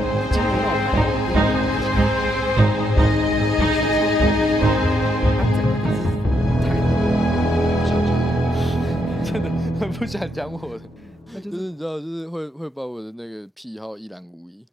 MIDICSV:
0, 0, Header, 1, 14, 480
1, 0, Start_track
1, 0, Key_signature, 4, "major"
1, 0, Tempo, 819896
1, 1747, Time_signature, 4, 2, 24, 8
1, 6961, End_track
2, 0, Start_track
2, 0, Title_t, "Violin section"
2, 0, Program_c, 0, 48
2, 0, Note_on_c, 0, 68, 99
2, 0, Note_on_c, 0, 80, 98
2, 1721, Note_off_c, 0, 80, 0
2, 1722, Note_off_c, 0, 68, 0
2, 1749, Note_on_c, 0, 68, 104
2, 1750, Note_on_c, 0, 80, 106
2, 3527, Note_off_c, 0, 68, 0
2, 3527, Note_off_c, 0, 80, 0
2, 3663, Note_on_c, 0, 80, 88
2, 3664, Note_on_c, 0, 71, 86
2, 5600, Note_off_c, 0, 80, 0
2, 5601, Note_off_c, 0, 71, 0
2, 6961, End_track
3, 0, Start_track
3, 0, Title_t, "Flute section"
3, 0, Program_c, 1, 73
3, 0, Note_on_c, 1, 72, 117
3, 774, Note_off_c, 1, 72, 0
3, 781, Note_on_c, 1, 72, 127
3, 1575, Note_off_c, 1, 72, 0
3, 1744, Note_on_c, 1, 75, 127
3, 2686, Note_off_c, 1, 75, 0
3, 2705, Note_on_c, 1, 72, 112
3, 3184, Note_on_c, 1, 68, 92
3, 3186, Note_off_c, 1, 72, 0
3, 3425, Note_off_c, 1, 68, 0
3, 3664, Note_on_c, 1, 80, 87
3, 5601, Note_off_c, 1, 80, 0
3, 6961, End_track
4, 0, Start_track
4, 0, Title_t, "Violin section"
4, 0, Program_c, 2, 48
4, 0, Note_on_c, 2, 72, 121
4, 772, Note_off_c, 2, 72, 0
4, 790, Note_on_c, 2, 72, 127
4, 1729, Note_off_c, 2, 72, 0
4, 1743, Note_on_c, 2, 75, 127
4, 2686, Note_off_c, 2, 75, 0
4, 2702, Note_on_c, 2, 72, 109
4, 3183, Note_on_c, 2, 68, 89
4, 3184, Note_off_c, 2, 72, 0
4, 3425, Note_off_c, 2, 68, 0
4, 3665, Note_on_c, 2, 80, 85
4, 5602, Note_off_c, 2, 80, 0
4, 6961, End_track
5, 0, Start_track
5, 0, Title_t, "Viola section"
5, 0, Program_c, 3, 48
5, 0, Note_on_c, 3, 68, 93
5, 75, Note_on_c, 3, 60, 68
5, 121, Note_off_c, 3, 60, 0
5, 193, Note_on_c, 3, 63, 109
5, 302, Note_off_c, 3, 63, 0
5, 313, Note_on_c, 3, 63, 74
5, 360, Note_off_c, 3, 63, 0
5, 431, Note_on_c, 3, 60, 80
5, 478, Note_off_c, 3, 60, 0
5, 555, Note_on_c, 3, 63, 107
5, 663, Note_off_c, 3, 63, 0
5, 670, Note_on_c, 3, 63, 85
5, 717, Note_off_c, 3, 63, 0
5, 791, Note_on_c, 3, 63, 124
5, 901, Note_off_c, 3, 63, 0
5, 909, Note_on_c, 3, 63, 81
5, 955, Note_off_c, 3, 63, 0
5, 1029, Note_on_c, 3, 60, 89
5, 1076, Note_off_c, 3, 60, 0
5, 1148, Note_on_c, 3, 63, 110
5, 1259, Note_off_c, 3, 63, 0
5, 1386, Note_on_c, 3, 60, 91
5, 1433, Note_off_c, 3, 60, 0
5, 1506, Note_on_c, 3, 63, 121
5, 1618, Note_off_c, 3, 63, 0
5, 1632, Note_on_c, 3, 63, 94
5, 1679, Note_off_c, 3, 63, 0
5, 1727, Note_off_c, 3, 68, 0
5, 1742, Note_on_c, 3, 63, 115
5, 1744, Note_on_c, 3, 68, 101
5, 1856, Note_off_c, 3, 63, 0
5, 1987, Note_on_c, 3, 60, 84
5, 2034, Note_off_c, 3, 60, 0
5, 2108, Note_on_c, 3, 63, 124
5, 2219, Note_off_c, 3, 63, 0
5, 2226, Note_on_c, 3, 63, 81
5, 2273, Note_off_c, 3, 63, 0
5, 2343, Note_on_c, 3, 60, 76
5, 2390, Note_off_c, 3, 60, 0
5, 2458, Note_on_c, 3, 63, 113
5, 2574, Note_off_c, 3, 63, 0
5, 2583, Note_on_c, 3, 63, 87
5, 2630, Note_off_c, 3, 63, 0
5, 2700, Note_on_c, 3, 63, 109
5, 2815, Note_off_c, 3, 63, 0
5, 2824, Note_on_c, 3, 63, 79
5, 2871, Note_off_c, 3, 63, 0
5, 2942, Note_on_c, 3, 60, 73
5, 2989, Note_off_c, 3, 60, 0
5, 3057, Note_on_c, 3, 63, 98
5, 3173, Note_off_c, 3, 63, 0
5, 3301, Note_on_c, 3, 60, 79
5, 3348, Note_off_c, 3, 60, 0
5, 3424, Note_on_c, 3, 63, 84
5, 3525, Note_off_c, 3, 68, 0
5, 3537, Note_off_c, 3, 63, 0
5, 3546, Note_on_c, 3, 63, 68
5, 3593, Note_off_c, 3, 63, 0
5, 3668, Note_on_c, 3, 64, 82
5, 3669, Note_on_c, 3, 68, 82
5, 5605, Note_off_c, 3, 64, 0
5, 5606, Note_off_c, 3, 68, 0
5, 6961, End_track
6, 0, Start_track
6, 0, Title_t, "French horn section"
6, 0, Program_c, 4, 60
6, 0, Note_on_c, 4, 60, 127
6, 780, Note_off_c, 4, 60, 0
6, 787, Note_on_c, 4, 60, 127
6, 1655, Note_off_c, 4, 60, 0
6, 1755, Note_on_c, 4, 63, 127
6, 2691, Note_off_c, 4, 63, 0
6, 2708, Note_on_c, 4, 60, 127
6, 3178, Note_on_c, 4, 56, 106
6, 3187, Note_off_c, 4, 60, 0
6, 3422, Note_off_c, 4, 56, 0
6, 3659, Note_on_c, 4, 56, 97
6, 5596, Note_off_c, 4, 56, 0
6, 6961, End_track
7, 0, Start_track
7, 0, Title_t, "Trombone section"
7, 0, Program_c, 5, 61
7, 782, Note_on_c, 5, 51, 102
7, 782, Note_on_c, 5, 56, 99
7, 961, Note_off_c, 5, 51, 0
7, 961, Note_off_c, 5, 56, 0
7, 1742, Note_on_c, 5, 51, 97
7, 1742, Note_on_c, 5, 56, 102
7, 1920, Note_off_c, 5, 51, 0
7, 1920, Note_off_c, 5, 56, 0
7, 2710, Note_on_c, 5, 51, 93
7, 2713, Note_on_c, 5, 56, 98
7, 2885, Note_off_c, 5, 51, 0
7, 2886, Note_off_c, 5, 56, 0
7, 3674, Note_on_c, 5, 59, 87
7, 3675, Note_on_c, 5, 52, 88
7, 5611, Note_off_c, 5, 59, 0
7, 5612, Note_off_c, 5, 52, 0
7, 6961, End_track
8, 0, Start_track
8, 0, Title_t, "Cello section"
8, 0, Program_c, 6, 48
8, 67, Note_on_c, 6, 44, 76
8, 114, Note_off_c, 6, 44, 0
8, 179, Note_on_c, 6, 44, 105
8, 226, Note_off_c, 6, 44, 0
8, 306, Note_on_c, 6, 44, 83
8, 352, Note_off_c, 6, 44, 0
8, 430, Note_on_c, 6, 44, 84
8, 477, Note_off_c, 6, 44, 0
8, 548, Note_on_c, 6, 44, 113
8, 594, Note_off_c, 6, 44, 0
8, 668, Note_on_c, 6, 44, 87
8, 715, Note_off_c, 6, 44, 0
8, 789, Note_on_c, 6, 44, 121
8, 836, Note_off_c, 6, 44, 0
8, 906, Note_on_c, 6, 44, 73
8, 953, Note_off_c, 6, 44, 0
8, 1026, Note_on_c, 6, 44, 83
8, 1073, Note_off_c, 6, 44, 0
8, 1149, Note_on_c, 6, 44, 117
8, 1195, Note_off_c, 6, 44, 0
8, 1389, Note_on_c, 6, 44, 83
8, 1436, Note_off_c, 6, 44, 0
8, 1507, Note_on_c, 6, 44, 119
8, 1553, Note_off_c, 6, 44, 0
8, 1627, Note_on_c, 6, 44, 82
8, 1674, Note_off_c, 6, 44, 0
8, 1743, Note_on_c, 6, 44, 120
8, 1790, Note_off_c, 6, 44, 0
8, 1986, Note_on_c, 6, 44, 85
8, 2033, Note_off_c, 6, 44, 0
8, 2104, Note_on_c, 6, 44, 108
8, 2151, Note_off_c, 6, 44, 0
8, 2228, Note_on_c, 6, 44, 88
8, 2275, Note_off_c, 6, 44, 0
8, 2342, Note_on_c, 6, 44, 88
8, 2389, Note_off_c, 6, 44, 0
8, 2466, Note_on_c, 6, 44, 119
8, 2512, Note_off_c, 6, 44, 0
8, 2585, Note_on_c, 6, 44, 84
8, 2631, Note_off_c, 6, 44, 0
8, 2704, Note_on_c, 6, 44, 110
8, 2751, Note_off_c, 6, 44, 0
8, 2825, Note_on_c, 6, 44, 70
8, 2872, Note_off_c, 6, 44, 0
8, 2943, Note_on_c, 6, 44, 72
8, 2990, Note_off_c, 6, 44, 0
8, 3065, Note_on_c, 6, 44, 105
8, 3112, Note_off_c, 6, 44, 0
8, 3304, Note_on_c, 6, 44, 71
8, 3351, Note_off_c, 6, 44, 0
8, 3422, Note_on_c, 6, 44, 93
8, 3468, Note_off_c, 6, 44, 0
8, 3545, Note_on_c, 6, 44, 66
8, 3591, Note_off_c, 6, 44, 0
8, 3660, Note_on_c, 6, 40, 82
8, 5597, Note_off_c, 6, 40, 0
8, 6961, End_track
9, 0, Start_track
9, 0, Title_t, "Timpani"
9, 0, Program_c, 7, 47
9, 3664, Note_on_c, 7, 40, 94
9, 3704, Note_off_c, 7, 40, 0
9, 3704, Note_on_c, 7, 40, 81
9, 3744, Note_off_c, 7, 40, 0
9, 3747, Note_on_c, 7, 40, 91
9, 3785, Note_off_c, 7, 40, 0
9, 3785, Note_on_c, 7, 40, 85
9, 3824, Note_off_c, 7, 40, 0
9, 3824, Note_on_c, 7, 40, 92
9, 3862, Note_off_c, 7, 40, 0
9, 3862, Note_on_c, 7, 40, 81
9, 3902, Note_off_c, 7, 40, 0
9, 3903, Note_on_c, 7, 40, 84
9, 3944, Note_off_c, 7, 40, 0
9, 3945, Note_on_c, 7, 40, 90
9, 3985, Note_off_c, 7, 40, 0
9, 3986, Note_on_c, 7, 40, 96
9, 4026, Note_off_c, 7, 40, 0
9, 4029, Note_on_c, 7, 40, 88
9, 4068, Note_off_c, 7, 40, 0
9, 4068, Note_on_c, 7, 40, 88
9, 4108, Note_off_c, 7, 40, 0
9, 4108, Note_on_c, 7, 40, 75
9, 4147, Note_off_c, 7, 40, 0
9, 4147, Note_on_c, 7, 40, 100
9, 4187, Note_off_c, 7, 40, 0
9, 4190, Note_on_c, 7, 40, 80
9, 4227, Note_off_c, 7, 40, 0
9, 4227, Note_on_c, 7, 40, 97
9, 4266, Note_off_c, 7, 40, 0
9, 4266, Note_on_c, 7, 40, 88
9, 4306, Note_off_c, 7, 40, 0
9, 4306, Note_on_c, 7, 40, 94
9, 4345, Note_off_c, 7, 40, 0
9, 4345, Note_on_c, 7, 40, 85
9, 4384, Note_off_c, 7, 40, 0
9, 4384, Note_on_c, 7, 40, 88
9, 4422, Note_off_c, 7, 40, 0
9, 4422, Note_on_c, 7, 40, 89
9, 4462, Note_off_c, 7, 40, 0
9, 4462, Note_on_c, 7, 40, 91
9, 4502, Note_off_c, 7, 40, 0
9, 4502, Note_on_c, 7, 40, 87
9, 4542, Note_off_c, 7, 40, 0
9, 4544, Note_on_c, 7, 40, 90
9, 4584, Note_off_c, 7, 40, 0
9, 4584, Note_on_c, 7, 40, 86
9, 4623, Note_off_c, 7, 40, 0
9, 4623, Note_on_c, 7, 40, 97
9, 4663, Note_off_c, 7, 40, 0
9, 4663, Note_on_c, 7, 40, 82
9, 4703, Note_off_c, 7, 40, 0
9, 4703, Note_on_c, 7, 40, 93
9, 4743, Note_off_c, 7, 40, 0
9, 4743, Note_on_c, 7, 40, 91
9, 4780, Note_off_c, 7, 40, 0
9, 4780, Note_on_c, 7, 40, 88
9, 4816, Note_off_c, 7, 40, 0
9, 4816, Note_on_c, 7, 40, 95
9, 4856, Note_off_c, 7, 40, 0
9, 4856, Note_on_c, 7, 40, 95
9, 4897, Note_off_c, 7, 40, 0
9, 4899, Note_on_c, 7, 40, 88
9, 4939, Note_off_c, 7, 40, 0
9, 4940, Note_on_c, 7, 40, 97
9, 4981, Note_off_c, 7, 40, 0
9, 4982, Note_on_c, 7, 40, 84
9, 5022, Note_off_c, 7, 40, 0
9, 5022, Note_on_c, 7, 40, 88
9, 5061, Note_off_c, 7, 40, 0
9, 5061, Note_on_c, 7, 40, 80
9, 5101, Note_off_c, 7, 40, 0
9, 5101, Note_on_c, 7, 40, 97
9, 5141, Note_off_c, 7, 40, 0
9, 5141, Note_on_c, 7, 40, 78
9, 5181, Note_off_c, 7, 40, 0
9, 5182, Note_on_c, 7, 40, 95
9, 5221, Note_off_c, 7, 40, 0
9, 5221, Note_on_c, 7, 40, 81
9, 5261, Note_off_c, 7, 40, 0
9, 5261, Note_on_c, 7, 40, 94
9, 5299, Note_off_c, 7, 40, 0
9, 5299, Note_on_c, 7, 40, 89
9, 5338, Note_off_c, 7, 40, 0
9, 5338, Note_on_c, 7, 40, 91
9, 5376, Note_off_c, 7, 40, 0
9, 5376, Note_on_c, 7, 40, 93
9, 5416, Note_off_c, 7, 40, 0
9, 5419, Note_on_c, 7, 40, 99
9, 5458, Note_off_c, 7, 40, 0
9, 5458, Note_on_c, 7, 40, 91
9, 5498, Note_off_c, 7, 40, 0
9, 5504, Note_on_c, 7, 40, 93
9, 5544, Note_off_c, 7, 40, 0
9, 5548, Note_on_c, 7, 40, 85
9, 5586, Note_off_c, 7, 40, 0
9, 5586, Note_on_c, 7, 40, 91
9, 5626, Note_off_c, 7, 40, 0
9, 6961, End_track
10, 0, Start_track
10, 0, Title_t, "Double bass section"
10, 0, Program_c, 8, 48
10, 64, Note_on_c, 8, 32, 69
10, 111, Note_off_c, 8, 32, 0
10, 304, Note_on_c, 8, 32, 79
10, 351, Note_off_c, 8, 32, 0
10, 548, Note_on_c, 8, 32, 120
10, 595, Note_off_c, 8, 32, 0
10, 784, Note_on_c, 8, 32, 108
10, 831, Note_off_c, 8, 32, 0
10, 1027, Note_on_c, 8, 32, 79
10, 1073, Note_off_c, 8, 32, 0
10, 1505, Note_on_c, 8, 32, 126
10, 1552, Note_off_c, 8, 32, 0
10, 1742, Note_on_c, 8, 32, 125
10, 1789, Note_off_c, 8, 32, 0
10, 1981, Note_on_c, 8, 32, 80
10, 2028, Note_off_c, 8, 32, 0
10, 2219, Note_on_c, 8, 32, 81
10, 2266, Note_off_c, 8, 32, 0
10, 2460, Note_on_c, 8, 32, 116
10, 2507, Note_off_c, 8, 32, 0
10, 2702, Note_on_c, 8, 32, 110
10, 2749, Note_off_c, 8, 32, 0
10, 2941, Note_on_c, 8, 32, 73
10, 2988, Note_off_c, 8, 32, 0
10, 3423, Note_on_c, 8, 32, 99
10, 3469, Note_off_c, 8, 32, 0
10, 3664, Note_on_c, 8, 28, 95
10, 5601, Note_off_c, 8, 28, 0
10, 6961, End_track
11, 0, Start_track
11, 0, Title_t, "Tuba"
11, 0, Program_c, 10, 58
11, 71, Note_on_c, 10, 32, 80
11, 118, Note_off_c, 10, 32, 0
11, 307, Note_on_c, 10, 32, 79
11, 355, Note_off_c, 10, 32, 0
11, 540, Note_on_c, 10, 32, 104
11, 589, Note_off_c, 10, 32, 0
11, 788, Note_on_c, 10, 32, 112
11, 836, Note_off_c, 10, 32, 0
11, 1027, Note_on_c, 10, 32, 77
11, 1075, Note_off_c, 10, 32, 0
11, 1507, Note_on_c, 10, 32, 114
11, 1555, Note_off_c, 10, 32, 0
11, 1745, Note_on_c, 10, 32, 112
11, 1794, Note_off_c, 10, 32, 0
11, 1994, Note_on_c, 10, 32, 87
11, 2041, Note_off_c, 10, 32, 0
11, 2229, Note_on_c, 10, 32, 83
11, 2277, Note_off_c, 10, 32, 0
11, 2467, Note_on_c, 10, 32, 110
11, 2515, Note_off_c, 10, 32, 0
11, 2709, Note_on_c, 10, 32, 105
11, 2757, Note_off_c, 10, 32, 0
11, 2952, Note_on_c, 10, 32, 73
11, 2999, Note_off_c, 10, 32, 0
11, 3432, Note_on_c, 10, 32, 87
11, 3479, Note_off_c, 10, 32, 0
11, 3671, Note_on_c, 10, 28, 92
11, 5608, Note_off_c, 10, 28, 0
11, 6961, End_track
12, 0, Start_track
12, 0, Title_t, "Impact"
12, 0, Program_c, 11, 103
12, 3665, Note_on_c, 11, 60, 82
12, 5626, Note_off_c, 11, 60, 0
12, 6961, End_track
13, 0, Start_track
13, 0, Title_t, "Taiko and cinematic ensemble drums"
13, 181, Note_on_c, 9, 41, 87
13, 240, Note_off_c, 9, 41, 0
13, 540, Note_on_c, 9, 41, 90
13, 599, Note_off_c, 9, 41, 0
13, 783, Note_on_c, 9, 41, 86
13, 842, Note_off_c, 9, 41, 0
13, 901, Note_on_c, 9, 43, 64
13, 959, Note_off_c, 9, 43, 0
13, 1141, Note_on_c, 9, 41, 92
13, 1200, Note_off_c, 9, 41, 0
13, 1739, Note_on_c, 9, 41, 109
13, 1797, Note_off_c, 9, 41, 0
13, 2098, Note_on_c, 9, 41, 89
13, 2157, Note_off_c, 9, 41, 0
13, 2458, Note_on_c, 9, 41, 92
13, 2517, Note_off_c, 9, 41, 0
13, 2704, Note_on_c, 9, 41, 88
13, 2762, Note_off_c, 9, 41, 0
13, 2823, Note_on_c, 9, 43, 65
13, 2882, Note_off_c, 9, 43, 0
13, 3059, Note_on_c, 9, 41, 98
13, 3117, Note_off_c, 9, 41, 0
13, 3179, Note_on_c, 9, 45, 99
13, 3237, Note_off_c, 9, 45, 0
13, 3301, Note_on_c, 9, 47, 96
13, 3360, Note_off_c, 9, 47, 0
13, 3424, Note_on_c, 9, 48, 102
13, 3482, Note_off_c, 9, 48, 0
13, 3540, Note_on_c, 9, 43, 112
13, 3598, Note_off_c, 9, 43, 0
13, 3658, Note_on_c, 9, 41, 100
13, 3717, Note_off_c, 9, 41, 0
13, 6961, End_track
14, 0, Start_track
14, 0, Title_t, "Tam-tam"
14, 3666, Note_on_c, 9, 52, 64
14, 3724, Note_off_c, 9, 52, 0
14, 6961, End_track
0, 0, End_of_file